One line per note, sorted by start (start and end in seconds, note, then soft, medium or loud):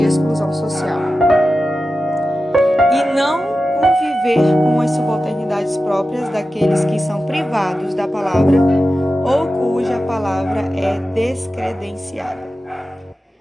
0.00 0.47 D#3 soft
0.00 0.47 F#3 soft
0.00 0.47 C#4 soft
1.21 1.28 F5 medium
1.30 2.58 D#5 medium
2.54 2.78 C#5 medium
2.79 3.86 F5 medium
3.83 7.16 F#5 medium
4.36 6.59 D#3 soft
4.36 6.60 F#3 soft
4.36 6.60 D#4 soft
6.61 7.17 D#3 soft
6.61 7.17 F#3 soft
6.61 7.17 D#4 soft
8.34 12.13 F#2 soft
8.38 12.18 C#3 soft
8.43 12.23 F#3 soft
8.48 12.27 C#4 soft
8.53 12.32 A#4 soft
8.57 12.37 F5 soft